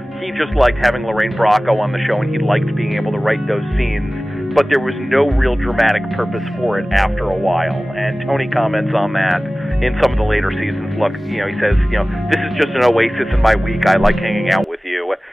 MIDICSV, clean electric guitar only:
0, 0, Header, 1, 2, 480
1, 0, Start_track
1, 0, Key_signature, -5, "major"
1, 0, Tempo, 800000
1, 1267, Time_signature, 4, 2, 24, 8
1, 8785, End_track
2, 0, Start_track
2, 0, Title_t, "Clean electric guitar"
2, 0, Program_c, 0, 27
2, 0, Note_on_c, 0, 56, 50
2, 0, Note_on_c, 0, 60, 52
2, 69, Note_on_c, 0, 65, 52
2, 304, Note_off_c, 0, 56, 0
2, 306, Note_on_c, 0, 56, 55
2, 549, Note_off_c, 0, 60, 0
2, 784, Note_off_c, 0, 56, 0
2, 787, Note_on_c, 0, 56, 51
2, 1026, Note_on_c, 0, 60, 52
2, 1267, Note_on_c, 0, 51, 71
2, 1315, Note_off_c, 0, 60, 0
2, 1316, Note_off_c, 0, 65, 0
2, 1505, Note_off_c, 0, 56, 0
2, 1508, Note_on_c, 0, 56, 52
2, 1746, Note_on_c, 0, 61, 55
2, 1988, Note_on_c, 0, 66, 50
2, 2225, Note_off_c, 0, 56, 0
2, 2228, Note_on_c, 0, 56, 54
2, 2465, Note_off_c, 0, 61, 0
2, 2467, Note_on_c, 0, 61, 51
2, 2706, Note_off_c, 0, 56, 0
2, 2709, Note_on_c, 0, 56, 52
2, 2946, Note_off_c, 0, 61, 0
2, 2948, Note_on_c, 0, 61, 51
2, 3185, Note_off_c, 0, 51, 0
2, 3187, Note_on_c, 0, 53, 71
2, 3235, Note_off_c, 0, 66, 0
2, 3424, Note_off_c, 0, 56, 0
2, 3426, Note_on_c, 0, 56, 51
2, 3907, Note_on_c, 0, 65, 53
2, 4148, Note_off_c, 0, 56, 0
2, 4150, Note_on_c, 0, 56, 54
2, 4627, Note_off_c, 0, 56, 0
2, 4629, Note_on_c, 0, 56, 55
2, 4867, Note_off_c, 0, 61, 0
2, 4870, Note_on_c, 0, 60, 48
2, 5105, Note_off_c, 0, 53, 0
2, 5108, Note_on_c, 0, 51, 74
2, 5155, Note_off_c, 0, 65, 0
2, 5156, Note_off_c, 0, 60, 0
2, 5345, Note_off_c, 0, 56, 0
2, 5348, Note_on_c, 0, 56, 52
2, 5586, Note_on_c, 0, 61, 52
2, 5827, Note_on_c, 0, 66, 53
2, 6066, Note_off_c, 0, 56, 0
2, 6068, Note_on_c, 0, 56, 56
2, 6304, Note_off_c, 0, 61, 0
2, 6307, Note_on_c, 0, 61, 51
2, 6546, Note_off_c, 0, 56, 0
2, 6549, Note_on_c, 0, 56, 52
2, 6784, Note_off_c, 0, 61, 0
2, 6786, Note_on_c, 0, 61, 49
2, 7026, Note_off_c, 0, 51, 0
2, 7029, Note_off_c, 0, 66, 0
2, 7029, Note_on_c, 0, 53, 79
2, 7032, Note_on_c, 0, 65, 67
2, 7147, Note_off_c, 0, 61, 0
2, 7149, Note_on_c, 0, 60, 64
2, 7267, Note_off_c, 0, 56, 0
2, 7269, Note_on_c, 0, 56, 56
2, 7383, Note_off_c, 0, 60, 0
2, 7390, Note_on_c, 0, 60, 55
2, 7504, Note_off_c, 0, 65, 0
2, 7512, Note_on_c, 0, 65, 67
2, 7629, Note_off_c, 0, 60, 0
2, 7744, Note_off_c, 0, 65, 0
2, 7752, Note_on_c, 0, 65, 61
2, 7870, Note_off_c, 0, 56, 0
2, 7872, Note_on_c, 0, 56, 60
2, 7984, Note_off_c, 0, 53, 0
2, 7987, Note_off_c, 0, 65, 0
2, 7991, Note_on_c, 0, 53, 87
2, 7995, Note_on_c, 0, 65, 74
2, 8229, Note_off_c, 0, 56, 0
2, 8231, Note_on_c, 0, 56, 65
2, 8349, Note_on_c, 0, 60, 61
2, 8461, Note_off_c, 0, 65, 0
2, 8468, Note_on_c, 0, 65, 71
2, 8582, Note_off_c, 0, 60, 0
2, 8589, Note_on_c, 0, 60, 61
2, 8702, Note_off_c, 0, 65, 0
2, 8709, Note_on_c, 0, 65, 67
2, 8785, Note_off_c, 0, 53, 0
2, 8785, Note_off_c, 0, 56, 0
2, 8785, Note_off_c, 0, 60, 0
2, 8785, Note_off_c, 0, 65, 0
2, 8785, End_track
0, 0, End_of_file